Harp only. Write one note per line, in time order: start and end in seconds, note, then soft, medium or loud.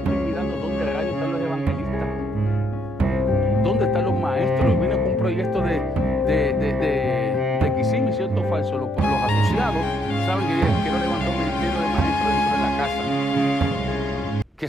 0.00 2.05 F4 medium
0.00 0.32 G#4 medium
0.06 0.59 C#4 medium
0.33 0.86 G#4 medium
0.59 1.13 C#4 medium
0.86 1.40 G#4 medium
1.13 1.66 C#4 medium
1.41 1.93 G#4 medium
1.67 2.18 C#4 medium
1.93 3.34 G#4 medium
2.19 2.72 C#4 medium
2.46 4.98 F4 medium
2.72 3.06 C#4 medium
3.00 3.54 C4 medium
3.28 3.81 G4 medium
3.55 4.07 C4 medium
3.81 4.35 G4 medium
4.08 4.61 C4 medium
4.35 5.43 G4 medium
4.62 5.16 C4 medium
4.89 7.08 A4 medium
5.17 5.97 C4 medium
5.43 6.24 G4 medium
5.70 8.50 D4 medium
5.97 6.51 C4 medium
6.24 6.79 G4 medium
6.52 7.06 C4 medium
6.79 7.34 G4 medium
7.06 7.60 C4 medium
7.34 8.43 G4 medium
7.60 8.16 C4 medium
7.89 9.32 A4 medium
8.16 9.05 C4 medium
8.43 9.32 G4 medium
8.72 9.05 D4 medium
8.99 9.53 C#4 medium
9.26 9.80 G#4 medium
9.54 10.07 C#4 medium
9.80 10.35 G#4 medium
10.08 10.61 C#4 medium
10.35 10.89 G#4 medium
10.62 11.16 C#4 medium
10.89 12.25 G#4 medium
11.17 11.70 C#4 medium
11.44 13.97 F4 medium
11.71 11.98 C#4 medium
11.98 12.52 C#4 medium
12.25 12.79 G#4 medium
12.53 13.07 C#4 medium
12.80 13.34 G#4 medium
13.07 13.60 C#4 medium
13.34 13.87 G#4 medium
13.61 14.14 C#4 medium
13.88 14.42 G#4 medium
14.15 14.42 C#4 medium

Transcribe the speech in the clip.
estoy mirando dónde rayos están los evangelistas. ¿Dónde están los maestros? Vine con un proyecto de, de, de, de, de Kissimmee, ¿cierto o falso? Los, los asociados saben que dije, quiero levantar un ministerio de maestros dentro de la casa. Que